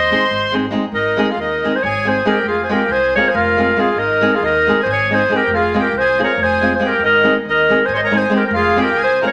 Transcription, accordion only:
0, 0, Header, 1, 2, 480
1, 0, Start_track
1, 0, Key_signature, -4, "major"
1, 0, Tempo, 433526
1, 1029, Time_signature, 7, 3, 24, 8
1, 10320, End_track
2, 0, Start_track
2, 0, Title_t, "Accordion"
2, 0, Program_c, 0, 21
2, 0, Note_on_c, 0, 72, 105
2, 601, Note_off_c, 0, 72, 0
2, 1041, Note_on_c, 0, 63, 76
2, 1399, Note_off_c, 0, 63, 0
2, 1440, Note_on_c, 0, 65, 61
2, 1542, Note_off_c, 0, 65, 0
2, 1550, Note_on_c, 0, 63, 69
2, 1905, Note_off_c, 0, 63, 0
2, 1947, Note_on_c, 0, 68, 52
2, 2033, Note_off_c, 0, 68, 0
2, 2050, Note_on_c, 0, 68, 92
2, 2295, Note_off_c, 0, 68, 0
2, 2317, Note_on_c, 0, 68, 74
2, 2517, Note_off_c, 0, 68, 0
2, 2536, Note_on_c, 0, 67, 74
2, 2734, Note_off_c, 0, 67, 0
2, 2737, Note_on_c, 0, 65, 76
2, 2913, Note_on_c, 0, 68, 54
2, 2922, Note_off_c, 0, 65, 0
2, 2984, Note_off_c, 0, 68, 0
2, 3011, Note_on_c, 0, 67, 66
2, 3217, Note_on_c, 0, 68, 78
2, 3226, Note_off_c, 0, 67, 0
2, 3496, Note_off_c, 0, 68, 0
2, 3514, Note_on_c, 0, 70, 74
2, 3635, Note_on_c, 0, 68, 59
2, 3649, Note_off_c, 0, 70, 0
2, 3710, Note_on_c, 0, 65, 84
2, 3711, Note_off_c, 0, 68, 0
2, 4181, Note_off_c, 0, 65, 0
2, 4201, Note_on_c, 0, 65, 72
2, 4400, Note_on_c, 0, 63, 72
2, 4407, Note_off_c, 0, 65, 0
2, 4788, Note_off_c, 0, 63, 0
2, 4810, Note_on_c, 0, 65, 63
2, 4898, Note_on_c, 0, 63, 82
2, 4910, Note_off_c, 0, 65, 0
2, 5287, Note_off_c, 0, 63, 0
2, 5311, Note_on_c, 0, 68, 58
2, 5403, Note_off_c, 0, 68, 0
2, 5421, Note_on_c, 0, 68, 90
2, 5644, Note_off_c, 0, 68, 0
2, 5686, Note_on_c, 0, 68, 80
2, 5881, Note_off_c, 0, 68, 0
2, 5922, Note_on_c, 0, 67, 80
2, 6105, Note_off_c, 0, 67, 0
2, 6134, Note_on_c, 0, 65, 77
2, 6382, Note_off_c, 0, 65, 0
2, 6412, Note_on_c, 0, 67, 78
2, 6590, Note_off_c, 0, 67, 0
2, 6638, Note_on_c, 0, 68, 91
2, 6883, Note_off_c, 0, 68, 0
2, 6908, Note_on_c, 0, 70, 76
2, 7087, Note_off_c, 0, 70, 0
2, 7112, Note_on_c, 0, 68, 93
2, 7474, Note_off_c, 0, 68, 0
2, 7491, Note_on_c, 0, 68, 49
2, 7537, Note_off_c, 0, 68, 0
2, 7576, Note_on_c, 0, 67, 76
2, 7769, Note_off_c, 0, 67, 0
2, 7785, Note_on_c, 0, 63, 78
2, 8129, Note_off_c, 0, 63, 0
2, 8279, Note_on_c, 0, 63, 80
2, 8625, Note_off_c, 0, 63, 0
2, 8685, Note_on_c, 0, 68, 60
2, 8771, Note_off_c, 0, 68, 0
2, 8790, Note_on_c, 0, 68, 96
2, 8801, Note_on_c, 0, 72, 77
2, 8831, Note_off_c, 0, 68, 0
2, 8868, Note_off_c, 0, 72, 0
2, 8900, Note_on_c, 0, 70, 87
2, 9012, Note_off_c, 0, 70, 0
2, 9035, Note_on_c, 0, 68, 87
2, 9230, Note_off_c, 0, 68, 0
2, 9245, Note_on_c, 0, 67, 68
2, 9335, Note_off_c, 0, 67, 0
2, 9352, Note_on_c, 0, 67, 71
2, 9410, Note_off_c, 0, 67, 0
2, 9451, Note_on_c, 0, 65, 93
2, 9715, Note_off_c, 0, 65, 0
2, 9725, Note_on_c, 0, 67, 80
2, 9924, Note_on_c, 0, 68, 92
2, 9935, Note_off_c, 0, 67, 0
2, 10181, Note_off_c, 0, 68, 0
2, 10210, Note_on_c, 0, 70, 79
2, 10320, Note_off_c, 0, 70, 0
2, 10320, End_track
0, 0, End_of_file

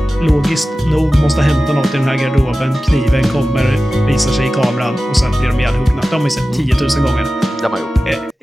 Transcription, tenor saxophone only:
0, 0, Header, 1, 2, 480
1, 0, Start_track
1, 0, Tempo, 697674
1, 782, Time_signature, 4, 2, 24, 8
1, 5713, End_track
2, 0, Start_track
2, 0, Title_t, "Tenor saxophone"
2, 0, Program_c, 0, 66
2, 68, Note_on_c, 0, 71, 89
2, 757, Note_off_c, 0, 71, 0
2, 769, Note_on_c, 0, 75, 114
2, 1468, Note_off_c, 0, 75, 0
2, 1496, Note_on_c, 0, 73, 86
2, 1715, Note_off_c, 0, 73, 0
2, 1736, Note_on_c, 0, 76, 82
2, 1857, Note_off_c, 0, 76, 0
2, 1886, Note_on_c, 0, 75, 79
2, 1978, Note_off_c, 0, 75, 0
2, 1988, Note_on_c, 0, 73, 94
2, 2678, Note_off_c, 0, 73, 0
2, 2695, Note_on_c, 0, 73, 99
2, 3391, Note_off_c, 0, 73, 0
2, 3425, Note_on_c, 0, 71, 83
2, 3640, Note_off_c, 0, 71, 0
2, 3665, Note_on_c, 0, 75, 84
2, 3782, Note_off_c, 0, 75, 0
2, 3807, Note_on_c, 0, 73, 75
2, 3899, Note_off_c, 0, 73, 0
2, 3907, Note_on_c, 0, 71, 91
2, 4501, Note_off_c, 0, 71, 0
2, 4618, Note_on_c, 0, 75, 108
2, 5312, Note_off_c, 0, 75, 0
2, 5341, Note_on_c, 0, 73, 84
2, 5557, Note_off_c, 0, 73, 0
2, 5590, Note_on_c, 0, 76, 78
2, 5705, Note_off_c, 0, 76, 0
2, 5713, End_track
0, 0, End_of_file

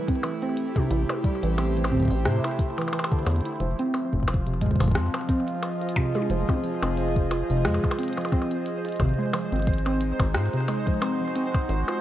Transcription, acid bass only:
0, 0, Header, 1, 2, 480
1, 0, Start_track
1, 0, Tempo, 674157
1, 645, Time_signature, 4, 2, 24, 8
1, 8548, End_track
2, 0, Start_track
2, 0, Title_t, "Acid bass"
2, 0, Program_c, 0, 38
2, 645, Note_on_c, 0, 33, 99
2, 751, Note_off_c, 0, 33, 0
2, 1020, Note_on_c, 0, 33, 79
2, 1454, Note_off_c, 0, 33, 0
2, 1500, Note_on_c, 0, 33, 88
2, 1605, Note_on_c, 0, 45, 87
2, 1616, Note_off_c, 0, 33, 0
2, 1711, Note_off_c, 0, 45, 0
2, 2325, Note_on_c, 0, 40, 92
2, 2431, Note_off_c, 0, 40, 0
2, 2565, Note_on_c, 0, 29, 95
2, 2671, Note_off_c, 0, 29, 0
2, 2940, Note_on_c, 0, 29, 79
2, 3374, Note_off_c, 0, 29, 0
2, 3420, Note_on_c, 0, 29, 88
2, 3525, Note_on_c, 0, 41, 86
2, 3536, Note_off_c, 0, 29, 0
2, 3631, Note_off_c, 0, 41, 0
2, 4486, Note_on_c, 0, 29, 100
2, 4591, Note_off_c, 0, 29, 0
2, 4860, Note_on_c, 0, 29, 80
2, 5294, Note_off_c, 0, 29, 0
2, 5340, Note_on_c, 0, 29, 88
2, 5446, Note_on_c, 0, 41, 86
2, 5456, Note_off_c, 0, 29, 0
2, 5551, Note_off_c, 0, 41, 0
2, 6405, Note_on_c, 0, 32, 99
2, 6511, Note_off_c, 0, 32, 0
2, 6780, Note_on_c, 0, 32, 80
2, 7214, Note_off_c, 0, 32, 0
2, 7260, Note_on_c, 0, 32, 89
2, 7365, Note_on_c, 0, 44, 86
2, 7376, Note_off_c, 0, 32, 0
2, 7471, Note_off_c, 0, 44, 0
2, 8325, Note_on_c, 0, 32, 97
2, 8431, Note_off_c, 0, 32, 0
2, 8548, End_track
0, 0, End_of_file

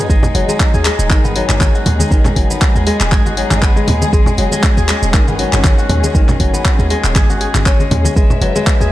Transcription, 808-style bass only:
0, 0, Header, 1, 2, 480
1, 0, Start_track
1, 0, Key_signature, 5, "minor"
1, 0, Tempo, 504202
1, 92, Time_signature, 4, 2, 24, 8
1, 8490, End_track
2, 0, Start_track
2, 0, Title_t, "808-style bass"
2, 0, Program_c, 0, 38
2, 92, Note_on_c, 0, 32, 102
2, 176, Note_off_c, 0, 32, 0
2, 332, Note_on_c, 0, 30, 106
2, 416, Note_off_c, 0, 30, 0
2, 704, Note_on_c, 0, 39, 82
2, 849, Note_off_c, 0, 39, 0
2, 943, Note_on_c, 0, 27, 93
2, 1052, Note_on_c, 0, 32, 100
2, 1066, Note_off_c, 0, 27, 0
2, 1348, Note_off_c, 0, 32, 0
2, 1422, Note_on_c, 0, 32, 88
2, 1709, Note_off_c, 0, 32, 0
2, 1771, Note_on_c, 0, 39, 96
2, 1933, Note_off_c, 0, 39, 0
2, 2012, Note_on_c, 0, 32, 101
2, 2096, Note_off_c, 0, 32, 0
2, 2251, Note_on_c, 0, 30, 107
2, 2336, Note_off_c, 0, 30, 0
2, 2621, Note_on_c, 0, 39, 86
2, 2768, Note_off_c, 0, 39, 0
2, 2862, Note_on_c, 0, 27, 92
2, 2971, Note_on_c, 0, 32, 105
2, 2985, Note_off_c, 0, 27, 0
2, 3267, Note_off_c, 0, 32, 0
2, 3341, Note_on_c, 0, 32, 88
2, 3629, Note_off_c, 0, 32, 0
2, 3690, Note_on_c, 0, 39, 93
2, 3853, Note_off_c, 0, 39, 0
2, 3931, Note_on_c, 0, 32, 103
2, 4016, Note_off_c, 0, 32, 0
2, 4172, Note_on_c, 0, 30, 106
2, 4256, Note_off_c, 0, 30, 0
2, 4545, Note_on_c, 0, 39, 84
2, 4690, Note_off_c, 0, 39, 0
2, 4784, Note_on_c, 0, 27, 91
2, 4893, Note_on_c, 0, 32, 99
2, 4907, Note_off_c, 0, 27, 0
2, 5188, Note_off_c, 0, 32, 0
2, 5264, Note_on_c, 0, 32, 84
2, 5550, Note_off_c, 0, 32, 0
2, 5613, Note_on_c, 0, 39, 92
2, 5774, Note_off_c, 0, 39, 0
2, 5853, Note_on_c, 0, 32, 100
2, 5937, Note_off_c, 0, 32, 0
2, 6092, Note_on_c, 0, 30, 105
2, 6176, Note_off_c, 0, 30, 0
2, 6465, Note_on_c, 0, 39, 87
2, 6610, Note_off_c, 0, 39, 0
2, 6704, Note_on_c, 0, 27, 92
2, 6813, Note_on_c, 0, 32, 99
2, 6828, Note_off_c, 0, 27, 0
2, 7109, Note_off_c, 0, 32, 0
2, 7184, Note_on_c, 0, 32, 87
2, 7470, Note_off_c, 0, 32, 0
2, 7532, Note_on_c, 0, 39, 94
2, 7694, Note_off_c, 0, 39, 0
2, 7773, Note_on_c, 0, 32, 101
2, 7857, Note_off_c, 0, 32, 0
2, 8009, Note_on_c, 0, 30, 109
2, 8095, Note_off_c, 0, 30, 0
2, 8383, Note_on_c, 0, 39, 85
2, 8490, Note_off_c, 0, 39, 0
2, 8490, End_track
0, 0, End_of_file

